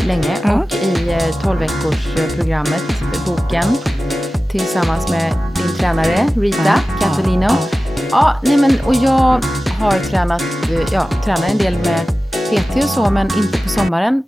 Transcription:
0.10 E3 A3 C#4 F#4, shaker
0.22 C#3 D3 B3 C#4 F4, open hi-hat, ride, shaker
0.35 closed hi-hat, shaker
0.47 kick, closed hi-hat, shaker
0.71 D3 B3 C#4 F4, open hi-hat, ride, shaker
0.84 closed hi-hat, shaker
0.95 kick, snare, closed hi-hat, shaker
1.08 C#2 D3 B3 C#4 F4, shaker
1.20 C#2, open hi-hat, ride, shaker
1.32 closed hi-hat, shaker
1.43 D3 B3 C#4 F4, kick, closed hi-hat, shaker
1.57 B2
1.67 C#2 D3 B3 C#4 F4, open hi-hat, ride, shaker
1.81 closed hi-hat, shaker
1.92 kick, snare, closed hi-hat, shaker
2.04 D3 B3 C#4 F4, shaker
2.16 C#3 D3 B3 C#4 F4, open hi-hat, ride, shaker
2.29 C#2, closed hi-hat, shaker
2.41 kick, closed hi-hat, shaker
2.64 D3 B3 C#4 F4, open hi-hat, ride, shaker
2.78 closed hi-hat, shaker
2.89 kick, snare, closed hi-hat, shaker
3.01 C#2 D3 B3 C#4 F4, shaker
3.13 C#2, open hi-hat, ride, shaker
3.26 closed hi-hat, shaker
3.37 D3 B3 C#4 F4, kick, closed hi-hat, shaker
3.50 C#3, shaker
3.61 C#2 D3 B3 C#4 F4, open hi-hat, ride, shaker
3.75 muted fingered electric bass stroke, closed hi-hat, shaker
3.86 C#3, kick, snare, closed hi-hat, shaker
3.98 D3 B3 C#4 F4, shaker
4.10 D3 B3 C#4 F4, open hi-hat, ride, shaker
4.23 closed hi-hat, shaker
4.34 kick, closed hi-hat, shaker
4.58 E3 A3 C#4 F#4, open hi-hat, ride, shaker
4.71 closed hi-hat, shaker
4.83 kick, snare, closed hi-hat, shaker
4.95 F#2 E3 A3 C#4 F#4, shaker
5.07 F#2, open hi-hat, ride, shaker
5.20 closed hi-hat, shaker
5.31 E3 A3 C#4 F#4, kick, closed hi-hat, shaker
5.44 E2
5.55 F#2 E3 A3 C#4 F#4, open hi-hat, ride, shaker
5.68 closed hi-hat, shaker
5.79 kick, snare, closed hi-hat, shaker
5.91 E3 A3 C#4 F#4, shaker
6.03 F#1 E3 A3 C#4 F#4, open hi-hat, ride, shaker
6.16 F#2, closed hi-hat, shaker
6.28 kick, closed hi-hat, shaker
6.51 E3 A3 C#4 F#4, open hi-hat, ride, shaker
6.65 closed hi-hat, shaker
6.76 kick, snare, closed hi-hat, shaker
6.88 F#2 E3 A3 C#4 F#4, shaker
7.00 F#2, open hi-hat, ride, shaker
7.13 closed hi-hat, shaker
7.24 E3 A3 C#4 F#4, kick, closed hi-hat, shaker
7.37 F#1
7.48 F#2 E3 A3 C#4 F#4, open hi-hat, ride, shaker
7.61 closed hi-hat, shaker
7.73 kick, snare, closed hi-hat, shaker
7.85 E3 A3 C#4 F#4, shaker
7.97 C#3 D3 B3 C#4 F4, open hi-hat, ride, shaker
8.10 closed hi-hat, shaker
8.21 kick, closed hi-hat, shaker
8.45 D3 B3 C#4 F4, open hi-hat, ride, shaker
8.58 closed hi-hat, shaker
8.69 kick, snare, closed hi-hat, shaker
8.82 C#2 D3 B3 C#4 F4, shaker
8.94 C#2, open hi-hat, ride, shaker
9.06 closed hi-hat, shaker
9.18 D3 B3 C#4 F4, kick, closed hi-hat, shaker
9.31 B2
9.42 C#2 D3 B3 C#4 F4, open hi-hat, ride, shaker
9.55 closed hi-hat, shaker
9.66 kick, snare, closed hi-hat, shaker
9.79 D3 B3 C#4 F4, shaker
9.90 C#3 D3 B3 C#4 F4, open hi-hat, ride, shaker
10.03 C#2, closed hi-hat, shaker
10.15 kick, closed hi-hat, shaker
10.28 shaker
10.39 D3 B3 C#4 F4, open hi-hat, ride, shaker
10.51 closed hi-hat, shaker
10.63 kick, snare, closed hi-hat, shaker
10.75 C#2 D3 B3 C#4 F4, shaker
10.87 C#2, kick, open hi-hat, ride, shaker
11.00 closed hi-hat, shaker
11.11 B2 D3 B3 C#4 F4, kick, snare, closed hi-hat, shaker
11.25 shaker
11.35 D3 B3 C#4 F4, open hi-hat, ride, shaker
11.48 C#3, closed hi-hat, shaker
11.60 kick, snare, closed hi-hat, shaker
11.72 G#2 D3 B3 C#4 F4, shaker
11.84 D3 B3 C#4 F4, open hi-hat, ride, shaker
11.97 closed hi-hat, shaker
12.08 kick, closed hi-hat, shaker
12.32 E3 A3 C#4 F#4, open hi-hat, ride, shaker
12.45 closed hi-hat, shaker
12.57 kick, snare, closed hi-hat, shaker
12.69 F#2 E3 A3 C#4 F#4, shaker
12.81 F#2, open hi-hat, ride, shaker
12.94 closed hi-hat, shaker
13.05 E3 A3 C#4 F#4, kick, closed hi-hat, shaker
13.18 E2
13.29 F#2 E3 A3 C#4 F#4, open hi-hat, ride, shaker
13.42 closed hi-hat, shaker
13.53 kick, snare, closed hi-hat, shaker
13.66 E3 A3 C#4 F#4, shaker
13.78 F#1 E3 A3 C#4 F#4, open hi-hat, ride, shaker

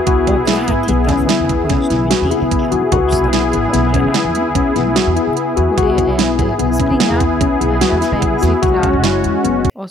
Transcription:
Already playing: B3 E4 G#4
0.07 C#2 F#4, kick, closed hi-hat
0.27 kick, closed hi-hat
0.38 B1
0.47 E4, snare, closed hi-hat
0.68 G#1, kick, closed hi-hat
0.88 B1 B3, closed hi-hat
1.08 C#4, kick, snare, closed hi-hat
1.19 C#3
1.29 E4, snare, closed hi-hat
1.40 E2
1.49 kick, closed hi-hat
1.69 B1 C#4, kick, snare, closed hi-hat
1.90 B1 E4, snare, closed hi-hat
2.10 F#4, snare, closed hi-hat
2.21 E2
2.31 E4, closed hi-hat
2.42 C#3
2.51 kick, closed hi-hat
2.71 E2 F#4, closed hi-hat
2.91 C#2 B3 E4 F#4 G#4, kick, closed hi-hat
3.12 kick, closed hi-hat
3.23 B1
3.33 E4, snare, closed hi-hat
3.53 G#1, closed hi-hat
3.73 B1 B3, snare, closed hi-hat
3.94 C#4, kick, closed hi-hat
4.04 C#3
4.14 E4, snare, closed hi-hat
4.25 E2
4.35 closed hi-hat
4.55 B1 C#4, kick, closed hi-hat
4.76 B1 E4, snare, closed hi-hat
4.96 F#4, snare, closed hi-hat
5.07 E2
5.16 E4, closed hi-hat
5.27 C#3
5.37 closed hi-hat
5.57 E2 F#4, closed hi-hat
5.78 C#2 F#4, kick, closed hi-hat
5.98 kick, closed hi-hat
6.08 B1
6.18 E4, snare, closed hi-hat
6.39 G#1, kick, closed hi-hat
6.59 B1 B3, closed hi-hat
6.79 C#4, kick, closed hi-hat
6.90 C#3
7.00 E4, snare, closed hi-hat
7.10 E2
7.20 kick, closed hi-hat
7.41 B1 C#4, kick, closed hi-hat
7.61 B1 E4, closed hi-hat
7.81 F#4, snare, closed hi-hat
7.92 E2
8.01 E4, snare, closed hi-hat
8.12 C#3
8.22 kick, closed hi-hat
8.42 E2 F#4, snare, closed hi-hat
8.61 C#2 G#3 C#4 F#4, kick, closed hi-hat
8.83 kick, closed hi-hat
8.93 F#1
9.03 E4, snare, closed hi-hat
9.24 E2, closed hi-hat
9.44 F#1 B3, closed hi-hat
9.65 C#4, kick, closed hi-hat

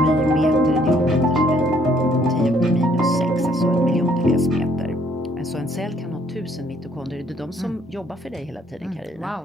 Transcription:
Already playing: D#2 D#3 C4 D#4 C5 D#5 G5 C6
0.07 D#5
0.18 C5
0.26 D#4
0.30 G5
0.43 D#3 D#5
0.53 C5
0.58 C4
0.64 D#3
0.72 D#3 G5
0.87 F2 D#5
0.99 C5
1.04 C3
1.12 C3
1.20 C4 A5
1.36 D#4 C6
1.48 D#5
1.60 C5
1.68 D#4
1.72 A5
1.85 C3 D#5
1.98 C5
2.03 C4
2.12 C3
2.22 C3
2.26 A5
2.39 A#2 C#5
2.54 C5
2.60 F3
2.70 F3
2.79 C4 A#5
2.99 C#4 C6
3.14 C#5
3.29 C5
3.39 C#4
3.44 A#5
3.60 F3 C#5
3.76 C5
3.81 C4
3.92 F3
4.02 F3
4.08 A#5
4.24 F2 C3 A3 C4 D#4 F4

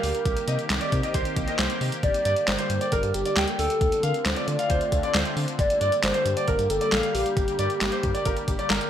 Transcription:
Already playing: D3 G3 A#3 G4 F5
0.03 D2 A#4, open hi-hat
0.15 closed hi-hat
0.25 C2 D#3 C4, kick, closed hi-hat
0.37 closed hi-hat
0.48 C3 D#5, closed hi-hat
0.59 closed hi-hat
0.70 C2, snare, clap, closed hi-hat
0.81 D5, closed hi-hat
0.92 C3, kick, closed hi-hat
1.03 D#5, closed hi-hat
1.14 C2 C5, kick, closed hi-hat
1.25 closed hi-hat
1.36 C2, kick, closed hi-hat
1.48 D#5, closed hi-hat
1.59 C2 C5, snare, clap, closed hi-hat
1.70 closed hi-hat
1.81 C3, open hi-hat
1.92 closed hi-hat
2.03 G1 D3 G3 D5, kick, closed hi-hat
2.14 closed hi-hat
2.25 G2 D5, closed hi-hat
2.36 closed hi-hat
2.48 G1 C5, snare, clap, closed hi-hat
2.59 C5, closed hi-hat
2.70 G2, closed hi-hat
2.81 D5, closed hi-hat
2.92 G1 A#4, kick, closed hi-hat
3.03 G2, closed hi-hat
3.14 G1 G4, closed hi-hat
3.25 D5, closed hi-hat
3.36 D2 G4 G5, snare, clap, closed hi-hat
3.48 closed hi-hat
3.59 D2 A4, open hi-hat
3.70 closed hi-hat
3.81 D2 A3 C4 F4, kick, closed hi-hat
3.92 closed hi-hat
4.03 D3 A#4 F5, closed hi-hat
4.14 closed hi-hat
4.25 D2 C5, snare, clap, closed hi-hat
4.36 D5, closed hi-hat
4.48 D3 D5, closed hi-hat
4.59 F5, closed hi-hat
4.70 D2 C5, kick, closed hi-hat
4.81 closed hi-hat
4.92 D2, kick, closed hi-hat
5.03 D5, closed hi-hat
5.14 D2 C5, snare, clap, closed hi-hat
5.25 closed hi-hat
5.37 D3, open hi-hat
5.48 closed hi-hat
5.59 G1 G3 A#3 G4 D5, kick, closed hi-hat
5.70 closed hi-hat
5.81 G2 D5, closed hi-hat
5.92 closed hi-hat
6.03 G1 C5, snare, clap, closed hi-hat
6.14 C5, closed hi-hat
6.25 G2, closed hi-hat
6.37 D5, closed hi-hat
6.48 G1 A#4, kick, closed hi-hat
6.59 G2, closed hi-hat
6.70 G1 A4, closed hi-hat
6.81 D5, closed hi-hat
6.92 A#1 F5, snare, clap, closed hi-hat
7.03 closed hi-hat
7.14 A#1 G4, open hi-hat
7.26 closed hi-hat
7.37 G1, kick, closed hi-hat
7.48 closed hi-hat
7.59 G2 D5, closed hi-hat
7.70 closed hi-hat
7.81 G1, snare, clap, closed hi-hat
7.92 C5, closed hi-hat
8.03 G2, kick, closed hi-hat
8.14 D5, closed hi-hat
8.25 G1 A#4, kick, closed hi-hat
8.37 closed hi-hat
8.48 G1, kick, closed hi-hat
8.59 D5, closed hi-hat
8.70 G1 A#4, snare, clap, closed hi-hat
8.81 closed hi-hat

